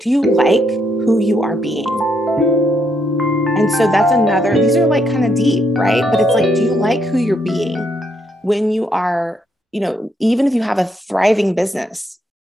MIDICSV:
0, 0, Header, 1, 2, 480
1, 0, Start_track
1, 0, Tempo, 535714
1, 224, Time_signature, 4, 2, 24, 8
1, 9742, End_track
2, 0, Start_track
2, 0, Title_t, "Tine electric piano"
2, 0, Program_c, 0, 4
2, 205, Note_on_c, 0, 57, 71
2, 216, Note_on_c, 0, 64, 66
2, 226, Note_on_c, 0, 67, 65
2, 237, Note_on_c, 0, 71, 66
2, 249, Note_on_c, 0, 72, 76
2, 379, Control_c, 0, 64, 127
2, 1664, Note_on_c, 0, 84, 62
2, 1789, Note_off_c, 0, 84, 0
2, 1797, Note_on_c, 0, 81, 67
2, 2024, Note_off_c, 0, 81, 0
2, 2037, Note_on_c, 0, 76, 65
2, 2098, Note_off_c, 0, 57, 0
2, 2104, Note_off_c, 0, 64, 0
2, 2109, Note_off_c, 0, 67, 0
2, 2115, Note_off_c, 0, 71, 0
2, 2120, Note_off_c, 0, 72, 0
2, 2124, Note_on_c, 0, 50, 69
2, 2134, Note_on_c, 0, 62, 65
2, 2144, Note_on_c, 0, 64, 66
2, 2156, Note_on_c, 0, 65, 65
2, 2157, Control_c, 0, 64, 0
2, 2167, Note_on_c, 0, 72, 76
2, 2264, Note_off_c, 0, 76, 0
2, 2327, Control_c, 0, 64, 127
2, 2865, Note_on_c, 0, 84, 69
2, 3087, Note_off_c, 0, 84, 0
2, 3104, Note_on_c, 0, 81, 73
2, 3327, Note_off_c, 0, 81, 0
2, 3346, Note_on_c, 0, 79, 71
2, 3568, Note_off_c, 0, 79, 0
2, 3585, Note_on_c, 0, 77, 68
2, 3807, Note_off_c, 0, 77, 0
2, 3827, Note_on_c, 0, 74, 68
2, 4018, Note_off_c, 0, 50, 0
2, 4023, Note_off_c, 0, 62, 0
2, 4028, Note_off_c, 0, 64, 0
2, 4034, Note_off_c, 0, 65, 0
2, 4039, Note_off_c, 0, 72, 0
2, 4045, Note_on_c, 0, 47, 72
2, 4049, Note_off_c, 0, 74, 0
2, 4056, Note_on_c, 0, 59, 69
2, 4066, Note_on_c, 0, 62, 69
2, 4075, Control_c, 0, 64, 0
2, 4077, Note_on_c, 0, 69, 65
2, 4088, Note_on_c, 0, 73, 79
2, 4223, Control_c, 0, 64, 127
2, 5017, Note_off_c, 0, 73, 0
2, 5160, Note_on_c, 0, 78, 59
2, 5260, Note_off_c, 0, 78, 0
2, 5265, Note_on_c, 0, 76, 65
2, 5390, Note_off_c, 0, 76, 0
2, 5398, Note_on_c, 0, 74, 72
2, 5500, Note_off_c, 0, 74, 0
2, 5504, Note_on_c, 0, 73, 68
2, 5629, Note_off_c, 0, 73, 0
2, 5637, Note_on_c, 0, 71, 61
2, 5701, Note_off_c, 0, 47, 0
2, 5706, Note_off_c, 0, 59, 0
2, 5711, Note_off_c, 0, 62, 0
2, 5717, Note_off_c, 0, 69, 0
2, 5725, Note_on_c, 0, 52, 72
2, 5735, Note_on_c, 0, 59, 66
2, 5746, Note_on_c, 0, 66, 64
2, 5756, Control_c, 0, 64, 0
2, 5757, Note_on_c, 0, 67, 65
2, 5767, Note_on_c, 0, 74, 74
2, 5864, Note_off_c, 0, 71, 0
2, 5896, Control_c, 0, 64, 127
2, 6706, Note_on_c, 0, 76, 72
2, 6928, Note_off_c, 0, 76, 0
2, 6946, Note_on_c, 0, 78, 72
2, 7168, Note_off_c, 0, 78, 0
2, 7185, Note_on_c, 0, 79, 72
2, 7407, Note_off_c, 0, 79, 0
2, 7426, Note_on_c, 0, 79, 73
2, 7618, Note_off_c, 0, 52, 0
2, 7623, Note_off_c, 0, 59, 0
2, 7629, Note_off_c, 0, 66, 0
2, 7634, Note_off_c, 0, 67, 0
2, 7640, Note_off_c, 0, 74, 0
2, 7648, Note_off_c, 0, 79, 0
2, 7665, Note_on_c, 0, 83, 68
2, 7887, Note_off_c, 0, 83, 0
2, 7913, Control_c, 0, 64, 0
2, 9742, End_track
0, 0, End_of_file